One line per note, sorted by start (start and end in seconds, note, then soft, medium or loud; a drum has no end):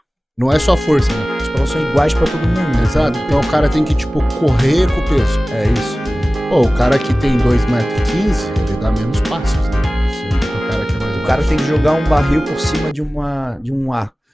0.52 0.74 A#1 loud
0.52 1.06 F3 medium
0.52 0.70 A#3 loud
0.52 1.06 A#3 medium
0.52 0.70 C#4 medium
0.52 1.06 C#4 medium
0.52 0.70 F4 medium
0.52 0.70 G#4 loud
0.52 1.06 G#4 medium
0.52 1.13 G#4 loud
0.52 kick loud
0.52 closed hi-hat medium
0.81 closed hi-hat medium
0.98 1.08 G#1 medium
0.98 1.11 A#3 medium
0.98 1.11 C#4 medium
0.98 1.11 F4 medium
0.98 1.11 G#4 medium
0.98 kick medium
0.98 closed hi-hat medium
1.10 1.64 F3 medium
1.10 1.64 A#3 medium
1.10 1.64 C#4 medium
1.10 1.65 G#4 medium
1.10 1.69 A#4 loud
1.10 snare loud
1.10 clap medium
1.10 closed hi-hat medium
1.28 1.40 A#3 medium
1.28 1.40 C#4 medium
1.28 1.40 F4 medium
1.28 1.40 G#4 medium
1.39 1.46 A#1 soft
1.39 closed hi-hat medium
1.57 1.66 A#1 medium
1.57 kick medium
1.57 closed hi-hat medium
1.68 2.10 F3 medium
1.68 2.10 A#3 medium
1.68 2.11 C#4 medium
1.68 2.11 G#4 medium
1.68 2.29 A#4 loud
1.68 closed hi-hat medium
1.97 2.20 A#1 medium
1.97 kick medium
1.97 closed hi-hat medium
2.15 2.67 F3 medium
2.15 2.27 A#3 medium
2.15 2.67 A#3 medium
2.15 2.28 C#4 medium
2.15 2.67 C#4 medium
2.15 2.28 F4 medium
2.15 2.28 G#4 medium
2.15 2.67 G#4 medium
2.15 closed hi-hat medium
2.26 2.88 D#4 medium
2.26 snare loud
2.26 clap medium
2.26 closed hi-hat medium
2.44 2.53 A#2 medium
2.44 kick medium
2.55 2.74 A#3 medium
2.55 2.74 C#4 medium
2.55 2.74 F4 medium
2.55 2.74 G#4 medium
2.55 closed hi-hat medium
2.73 2.82 G#1 medium
2.73 3.11 F3 medium
2.73 3.11 A#3 medium
2.73 3.11 C#4 medium
2.73 3.11 G#4 medium
2.73 closed hi-hat medium
2.84 2.99 A#1 loud
2.84 3.03 A#3 medium
2.84 3.03 C#4 medium
2.84 3.03 F4 medium
2.84 3.15 F4 medium
2.84 3.03 G#4 loud
2.84 kick loud
2.84 closed hi-hat medium
3.14 3.68 F3 medium
3.14 3.68 A#3 medium
3.14 3.68 C#4 medium
3.14 3.68 G#4 medium
3.14 3.98 G#4 medium
3.14 closed hi-hat medium
3.31 3.41 A#1 medium
3.31 3.44 A#3 medium
3.31 3.44 C#4 medium
3.31 3.44 F4 medium
3.31 3.44 G#4 medium
3.31 kick medium
3.31 closed hi-hat medium
3.43 3.50 G#1 medium
3.43 snare loud
3.43 clap medium
3.43 closed hi-hat medium
3.60 3.70 G#1 medium
3.60 3.73 A#3 medium
3.60 3.73 C#4 medium
3.60 3.73 F4 medium
3.60 3.73 G#4 medium
3.72 4.14 F3 medium
3.72 4.14 A#3 medium
3.72 4.14 C#4 medium
3.72 4.15 G#4 medium
3.72 closed hi-hat medium
3.90 3.99 A#1 medium
3.90 kick medium
3.90 closed hi-hat medium
4.01 4.09 A#1 soft
4.01 closed hi-hat medium
4.19 4.28 A#1 medium
4.19 4.70 F3 medium
4.19 4.71 A#3 medium
4.19 4.25 C4 medium
4.19 4.71 G#4 medium
4.26 4.74 C#4 medium
4.30 closed hi-hat medium
4.48 4.57 G#1 medium
4.48 4.60 A#3 medium
4.48 4.61 C#4 medium
4.48 4.61 F4 medium
4.48 4.61 G#4 medium
4.48 kick medium
4.48 closed hi-hat medium
4.59 snare loud
4.59 clap medium
4.59 closed hi-hat medium
4.77 4.86 A#1 medium
4.77 5.15 F3 medium
4.77 4.90 A#3 medium
4.77 5.15 A#3 medium
4.77 4.90 C#4 medium
4.77 5.15 C#4 medium
4.77 4.90 F4 medium
4.77 4.90 G#4 medium
4.77 5.15 G#4 medium
4.88 5.02 F1 loud
4.88 5.16 C#5 medium
4.88 kick medium
4.88 closed hi-hat medium
5.06 5.15 G1 medium
5.06 5.19 A#3 medium
5.06 5.19 C#4 medium
5.06 5.19 F4 medium
5.06 5.19 G#4 medium
5.06 closed hi-hat medium
5.18 5.40 G#1 loud
5.18 5.72 D#3 medium
5.18 5.36 G#3 loud
5.18 5.72 G#3 medium
5.18 5.36 C4 medium
5.18 5.72 C4 medium
5.18 5.36 D#4 medium
5.18 5.36 G4 loud
5.18 5.72 G4 medium
5.18 5.49 C5 loud
5.18 kick loud
5.18 closed hi-hat medium
5.47 5.77 G#4 medium
5.47 closed hi-hat medium
5.64 5.74 G1 medium
5.64 5.77 G#3 medium
5.64 5.77 C4 medium
5.64 5.77 D#4 medium
5.64 5.77 G4 medium
5.64 kick medium
5.64 closed hi-hat medium
5.76 6.30 D#3 medium
5.76 6.30 G#3 medium
5.76 6.30 C4 medium
5.76 6.08 G4 medium
5.76 6.31 G4 medium
5.76 snare loud
5.76 clap medium
5.76 closed hi-hat medium
5.94 6.06 G#3 medium
5.94 6.06 C4 medium
5.94 6.06 D#4 medium
5.94 6.06 G4 medium
6.05 6.13 G#1 soft
6.05 6.35 G#4 medium
6.05 closed hi-hat medium
6.23 6.32 G#1 medium
6.23 kick medium
6.23 closed hi-hat medium
6.34 6.76 D#3 medium
6.34 6.76 G#3 medium
6.34 6.77 C4 medium
6.34 6.77 G4 medium
6.34 6.66 G#4 medium
6.34 closed hi-hat medium
6.63 6.86 G#1 medium
6.63 6.93 F4 medium
6.63 kick medium
6.63 closed hi-hat medium
6.81 7.33 D#3 medium
6.81 6.93 G#3 medium
6.81 7.33 G#3 medium
6.81 6.93 C4 medium
6.81 7.33 C4 medium
6.81 6.94 D#4 medium
6.81 6.94 G4 medium
6.81 7.33 G4 medium
6.81 closed hi-hat medium
6.92 7.20 G4 medium
6.92 snare loud
6.92 clap medium
6.92 closed hi-hat medium
7.10 7.19 G#2 loud
7.10 kick medium
7.21 7.40 G#3 medium
7.21 7.40 C4 medium
7.21 7.40 D#4 medium
7.21 7.40 G4 medium
7.21 7.54 G4 medium
7.21 closed hi-hat medium
7.39 7.48 G1 medium
7.39 7.77 D#3 medium
7.39 7.77 G#3 medium
7.39 7.77 C4 medium
7.39 7.77 G4 loud
7.39 closed hi-hat medium
7.51 7.65 G#1 loud
7.51 7.69 G#3 medium
7.51 7.69 C4 medium
7.51 7.69 D#4 medium
7.51 7.69 G4 loud
7.51 8.68 G#4 medium
7.51 kick loud
7.51 closed hi-hat medium
7.68 snare medium
7.80 8.34 D#3 medium
7.80 8.34 G#3 medium
7.80 8.34 C4 medium
7.80 8.34 G5 loud
7.80 closed hi-hat medium
7.98 8.07 G#1 medium
7.98 8.10 G#3 medium
7.98 8.10 C4 medium
7.98 8.10 D#4 medium
7.98 8.10 G4 medium
7.98 kick loud
7.98 closed hi-hat medium
8.09 8.16 G1 medium
8.09 snare loud
8.09 clap medium
8.09 closed hi-hat medium
8.27 8.36 G1 medium
8.27 8.39 G#3 medium
8.27 8.39 C4 medium
8.27 8.39 D#4 medium
8.27 8.39 G4 medium
8.38 8.80 D#3 medium
8.38 8.80 G#3 medium
8.38 8.80 C4 medium
8.38 8.81 G4 medium
8.38 closed hi-hat medium
8.56 8.65 G#1 medium
8.56 kick medium
8.56 closed hi-hat medium
8.67 8.75 G#1 soft
8.67 closed hi-hat medium
8.85 8.94 G#1 medium
8.85 9.36 D#3 medium
8.85 9.37 G#3 medium
8.85 9.37 C4 medium
8.85 9.37 G4 medium
8.96 closed hi-hat medium
9.14 9.23 G1 medium
9.14 9.26 G#3 medium
9.14 9.27 C4 medium
9.14 9.27 D#4 medium
9.14 9.27 G4 medium
9.14 kick medium
9.14 closed hi-hat medium
9.25 9.43 C5 medium
9.25 9.62 G#5 medium
9.25 snare loud
9.25 clap medium
9.25 closed hi-hat medium
9.43 9.52 G#1 medium
9.43 9.56 G#3 medium
9.43 9.56 C4 medium
9.43 9.56 D#4 medium
9.43 9.56 G4 medium
9.43 9.54 F5 medium
9.54 9.68 G1 medium
9.54 9.72 D#5 medium
9.54 kick medium
9.54 closed hi-hat medium
9.65 9.83 F5 medium
9.72 9.81 G#1 medium
9.72 9.85 G#3 medium
9.72 9.85 C4 medium
9.72 9.85 D#4 medium
9.72 9.85 G4 medium
9.72 10.00 C5 medium
9.72 closed hi-hat soft
9.84 10.06 A#1 loud
9.84 10.38 F3 medium
9.84 10.02 A#3 medium
9.84 10.38 A#3 medium
9.84 10.02 C#4 medium
9.84 10.38 C#4 medium
9.84 10.02 F4 medium
9.84 10.02 G#4 loud
9.84 10.44 G#4 loud
9.84 10.38 G#4 medium
9.84 kick loud
9.84 closed hi-hat medium
10.13 closed hi-hat medium
10.31 10.40 G#1 loud
10.31 10.43 A#3 medium
10.31 10.43 C#4 medium
10.31 10.43 F4 medium
10.31 10.43 G#4 medium
10.31 kick medium
10.31 closed hi-hat medium
10.42 10.96 F3 medium
10.42 10.96 A#3 medium
10.42 10.96 C#4 medium
10.42 10.51 G4 medium
10.42 11.00 A#4 loud
10.42 snare loud
10.42 clap medium
10.42 closed hi-hat medium
10.50 11.00 G#4 medium
10.60 10.72 A#3 medium
10.60 10.72 C#4 medium
10.60 10.72 F4 medium
10.60 10.72 G#4 medium
10.71 10.78 A#1 soft
10.71 closed hi-hat medium
10.89 10.98 A#1 medium
10.89 kick medium
10.89 closed hi-hat medium
11.00 11.42 F3 medium
11.00 11.42 A#3 medium
11.00 11.43 C#4 medium
11.00 11.43 G#4 medium
11.00 11.61 A#4 medium
11.00 closed hi-hat medium
11.29 11.52 A#1 medium
11.29 kick medium
11.29 closed hi-hat medium
11.47 11.99 F3 medium
11.47 11.60 A#3 medium
11.47 11.99 A#3 medium
11.47 11.60 C#4 medium
11.47 11.99 C#4 medium
11.47 11.60 F4 medium
11.47 11.60 G#4 medium
11.47 11.99 G#4 medium
11.47 closed hi-hat medium
11.59 12.19 D#4 medium
11.59 snare loud
11.59 clap medium
11.59 closed hi-hat medium
11.76 11.85 A#2 medium
11.76 kick medium
11.88 12.06 A#3 medium
11.88 12.06 C#4 medium
11.88 12.06 F4 medium
11.88 12.06 G#4 medium
11.88 closed hi-hat medium
12.06 12.14 G#1 medium
12.06 12.43 F3 medium
12.06 12.43 A#3 medium
12.06 12.43 C#4 medium
12.06 12.44 G#4 medium
12.06 closed hi-hat medium
12.17 12.31 A#1 loud
12.17 12.35 A#3 medium
12.17 12.35 C#4 medium
12.17 12.35 F4 medium
12.17 12.46 F4 medium
12.17 12.36 G#4 loud
12.17 kick loud
12.17 closed hi-hat medium
12.46 12.91 F3 medium
12.46 12.91 A#3 medium
12.46 12.91 C#4 medium
12.46 12.55 G4 medium
12.46 12.91 G#4 medium
12.46 closed hi-hat medium
12.54 12.91 G#4 medium
12.64 12.73 A#1 medium
12.64 12.76 A#3 medium
12.64 12.76 C#4 medium
12.64 12.76 F4 medium
12.64 12.76 G#4 medium
12.64 kick medium
12.64 closed hi-hat soft
12.75 12.82 G#1 medium
12.75 snare loud
12.75 clap medium
12.75 closed hi-hat medium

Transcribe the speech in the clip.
não é só força, né? As provas são iguais pra todo mundo, independente Exato. Então o cara tem que, tipo, correr com o peso. né? É isso, né? Pô, o cara que tem 2,15m, É. ele dá menos passos, né? Sim. O cara que é mais O baixo. cara tem que jogar um barril por cima de, uma, de um arco.